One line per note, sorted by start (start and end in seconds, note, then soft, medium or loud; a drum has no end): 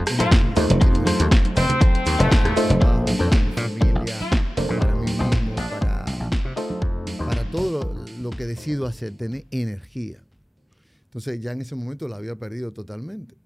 0.00 0.54 A3 medium
0.00 0.54 D#4 medium
0.00 0.54 F4 medium
0.00 0.54 C5 medium
0.06 muted clean electric guitar stroke soft
0.06 cross-stick medium
0.06 open hi-hat loud
0.06 maracas medium
0.19 0.44 D#4 medium
0.19 0.45 F4 medium
0.19 0.35 F4 loud
0.19 0.45 A4 medium
0.19 0.45 C5 loud
0.19 muted slap bass stroke soft
0.19 closed hi-hat medium
0.19 high conga medium
0.19 maracas soft
0.31 0.40 F2 medium
0.31 kick loud
0.31 snare loud
0.31 closed hi-hat medium
0.31 maracas medium
0.44 low conga medium
0.56 0.65 D#2 loud
0.56 0.79 A3 loud
0.56 0.79 D#4 medium
0.56 0.79 F4 medium
0.56 0.79 C5 loud
0.56 open hi-hat medium
0.56 maracas loud
0.69 0.77 F1 medium
0.69 muted clean electric guitar stroke soft
0.69 closed hi-hat medium
0.69 high conga medium
0.69 maracas soft
0.81 1.12 F2 loud
0.81 2.54 A3 medium
0.81 0.94 D#4 loud
0.81 2.54 D#4 medium
0.81 0.95 F4 loud
0.81 2.54 F4 medium
0.81 0.95 A4 loud
0.81 0.95 C5 loud
0.81 2.54 C5 medium
0.81 kick loud
0.81 closed hi-hat medium
0.81 maracas medium
0.94 closed hi-hat soft
0.94 maracas soft
1.06 1.31 D#4 medium
1.06 1.31 F4 medium
1.06 1.32 A4 medium
1.06 1.32 C5 loud
1.06 cross-stick medium
1.06 open hi-hat loud
1.06 high conga loud
1.06 maracas loud
1.20 1.27 D#2 medium
1.20 closed hi-hat medium
1.20 maracas soft
1.31 kick loud
1.31 snare loud
1.31 closed hi-hat medium
1.45 closed hi-hat soft
1.45 high conga medium
1.45 maracas soft
1.56 1.65 F1 medium
1.56 2.17 C4 loud
1.56 muted clean electric guitar stroke soft
1.56 open hi-hat medium
1.56 maracas medium
1.69 closed hi-hat medium
1.69 low conga medium
1.69 maracas soft
1.81 1.94 D#4 medium
1.81 1.95 F4 medium
1.81 1.95 A4 medium
1.81 1.95 C5 loud
1.81 kick loud
1.81 closed hi-hat medium
1.81 high conga medium
1.81 maracas medium
1.95 muted slap bass stroke soft
1.95 closed hi-hat soft
2.06 2.15 D#2 medium
2.06 muted clean electric guitar stroke soft
2.06 open hi-hat loud
2.06 maracas medium
2.19 2.27 F1 medium
2.19 2.70 A3 loud
2.19 2.44 D#4 medium
2.19 2.45 F4 medium
2.19 2.45 A4 medium
2.19 2.45 C5 loud
2.19 closed hi-hat medium
2.19 high conga medium
2.19 maracas soft
2.31 kick loud
2.31 snare loud
2.31 closed hi-hat medium
2.31 maracas medium
2.45 2.52 D#2 medium
2.45 cross-stick medium
2.45 closed hi-hat soft
2.45 maracas soft
2.56 2.79 A3 loud
2.56 2.79 D#4 medium
2.56 2.79 F4 medium
2.56 2.79 C5 loud
2.56 muted slap bass stroke soft
2.56 open hi-hat medium
2.56 maracas loud
2.69 2.77 F1 medium
2.69 muted clean electric guitar stroke soft
2.69 closed hi-hat medium
2.69 high conga loud
2.69 maracas soft
2.81 3.12 A#1 loud
2.81 4.54 A#3 medium
2.81 3.00 D4 loud
2.81 4.54 D4 medium
2.81 3.01 A4 loud
2.81 4.54 A4 medium
2.81 3.01 C5 loud
2.81 4.55 C5 medium
2.81 kick loud
2.81 maracas soft
3.07 open hi-hat loud
3.07 high conga medium
3.07 maracas medium
3.19 3.27 F2 medium
3.19 3.38 D4 medium
3.19 3.38 A4 medium
3.19 3.39 C5 medium
3.19 maracas medium
3.32 kick loud
3.32 snare loud
3.45 high conga medium
3.56 3.65 A#2 medium
3.56 muted clean electric guitar stroke soft
3.56 open hi-hat medium
3.56 maracas medium
3.70 maracas medium
3.81 3.94 D4 medium
3.81 3.95 A4 medium
3.81 3.95 C5 loud
3.81 muted slap bass stroke soft
3.81 kick loud
3.81 high conga medium
3.81 maracas soft
3.95 4.02 A#1 medium
4.06 muted clean electric guitar stroke soft
4.06 open hi-hat loud
4.06 maracas loud
4.20 4.35 F4 medium
4.20 muted slap bass stroke soft
4.20 high conga medium
4.20 maracas medium
4.32 4.40 A#1 medium
4.32 kick loud
4.32 snare loud
4.57 4.65 F1 medium
4.57 4.79 A#3 medium
4.57 4.79 D4 medium
4.57 4.79 A4 medium
4.57 4.79 C5 loud
4.57 open hi-hat medium
4.57 maracas loud
4.69 4.77 A#2 medium
4.69 muted clean electric guitar stroke medium
4.69 high conga medium
4.69 maracas medium
4.81 5.12 D#2 loud
4.81 6.54 A#3 medium
4.81 5.00 D#4 loud
4.81 6.54 D#4 medium
4.81 5.01 G4 loud
4.81 6.54 G4 medium
4.81 5.01 C5 loud
4.81 6.54 C5 medium
4.81 kick loud
5.07 open hi-hat loud
5.07 high conga loud
5.07 maracas medium
5.19 5.27 C2 medium
5.19 5.38 D#4 medium
5.19 5.38 G4 medium
5.19 5.39 C5 loud
5.19 maracas soft
5.32 kick loud
5.32 snare loud
5.45 high conga medium
5.56 5.65 A#1 medium
5.56 5.65 D4 medium
5.56 muted clean electric guitar stroke soft
5.56 open hi-hat medium
5.69 5.77 D4 medium
5.69 maracas soft
5.81 5.95 D#4 medium
5.81 5.95 G4 medium
5.81 5.95 C5 loud
5.81 kick loud
5.81 high conga loud
5.81 maracas soft
5.95 muted slap bass stroke soft
6.06 6.15 C2 medium
6.06 muted clean electric guitar stroke soft
6.06 open hi-hat loud
6.20 6.27 A#1 medium
6.20 high conga medium
6.20 maracas soft
6.32 kick loud
6.32 snare loud
6.45 6.52 C3 medium
6.56 6.79 A3 loud
6.56 7.06 D#4 medium
6.56 6.79 D#4 medium
6.56 7.07 F4 medium
6.56 6.79 F4 medium
6.56 7.07 A4 loud
6.56 6.79 C5 loud
6.56 open hi-hat medium
6.70 high conga medium
6.70 maracas soft
6.82 7.12 F2 loud
6.82 8.54 A3 medium
6.82 8.54 D#4 medium
6.82 kick loud
7.07 open hi-hat loud
7.07 high conga medium
7.07 maracas medium
7.19 7.27 D#2 medium
7.19 7.38 D#4 medium
7.19 7.38 F4 medium
7.19 7.39 C5 loud
7.32 kick loud
7.32 snare loud
7.45 high conga medium
7.56 7.65 F1 medium
7.56 muted clean electric guitar stroke soft
7.56 open hi-hat medium
7.56 maracas medium
7.81 7.94 D#4 medium
7.81 7.95 F4 medium
7.81 7.95 A4 loud
7.81 muted slap bass stroke soft
7.81 kick loud
7.81 high conga medium
7.81 maracas soft
7.95 8.02 F2 medium
8.06 muted clean electric guitar stroke soft
8.06 open hi-hat loud
8.19 muted slap bass stroke soft
8.19 high conga medium
8.19 maracas soft
8.32 8.40 F2 medium
8.32 kick loud
8.32 snare loud
8.57 8.65 D#2 medium
8.57 8.79 A3 medium
8.57 8.79 D#4 medium
8.57 8.79 F4 medium
8.57 8.79 C5 loud
8.57 open hi-hat medium
8.69 8.78 F1 medium
8.69 muted clean electric guitar stroke medium
8.69 high conga medium
8.69 maracas soft
8.81 9.12 F2 loud
8.81 10.53 A3 medium
8.81 9.00 D#4 loud
8.81 10.54 D#4 medium
8.81 9.01 F4 loud
8.81 10.54 F4 medium
8.81 9.01 A4 loud
8.81 10.54 C5 medium
8.81 kick loud
8.81 maracas soft
9.06 open hi-hat loud
9.06 high conga medium
9.06 maracas medium
9.19 9.28 D#2 medium
9.19 9.38 D#4 medium
9.19 9.38 F4 medium
9.19 9.39 C5 medium
9.32 kick loud
9.32 snare loud
9.45 high conga medium
9.56 9.65 F1 medium
9.56 muted clean electric guitar stroke soft
9.56 open hi-hat medium
9.56 maracas medium
9.70 maracas soft
9.81 9.94 D#4 medium
9.81 9.95 F4 medium
9.81 9.95 A4 medium
9.81 kick loud
9.81 high conga medium
9.81 maracas soft
9.95 muted slap bass stroke soft
10.07 10.15 D#2 medium
10.07 open hi-hat loud
10.19 10.27 F1 medium
10.19 high conga medium
10.19 maracas soft
10.32 kick loud
10.32 snare loud
10.45 10.52 D3 medium
10.57 10.79 A3 medium
10.57 10.79 D#4 medium
10.57 10.79 F4 medium
10.57 10.79 C5 medium
10.57 open hi-hat medium
10.69 muted clean electric guitar stroke medium
10.69 high conga medium
10.69 maracas soft